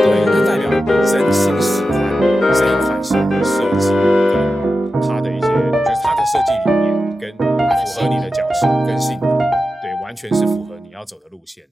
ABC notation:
X:1
M:4/4
L:1/8
Q:"Swing" 1/4=196
K:Cm
V:1 name="Saxophone section"
[A,EGc] [A,EGB]2 [E,G,CA] [E,A,CG] [A,EGB]2 [G,DF=B]- | [G,DF=B] [F,=B,DA]3 [F,B,DG] [F,B,DA] [A,DFc] [G,CE_B]- | [G,CEB]3 z [E,B,CG] [E,B,CG] [G,CEB] [G,DF=B]- | [G,DF=B]6- [G,DFB] z |
z8 | z8 | z8 | z8 |
z8 |]
V:2 name="Grand piano"
z8 | z8 | z8 | z8 |
z3 =A B d g b | a g =e d2 z3 | e f g3 z e f | g3 z e f g2- |
g z6 z |]
V:3 name="Grand piano"
A,,2 [A,CG] z E,,2 [A,CG] z | G,,2 [G,=B,F] z D,,2 [G,B,F] z | C,,2 [B,CE] z [G,,,G,,]2 [B,CE] z | G,,2 [G,=B,F] z D,,2 [G,B,F] z |
[C,B,E]4 [C,B,E] z3 | z3 [F,A,E]3 z2 | [C,B,E] z3 [C,B,E] z3 | [C,B,E]3 z [C,B,E] z3 |
z3 [F,A,E] z4 |]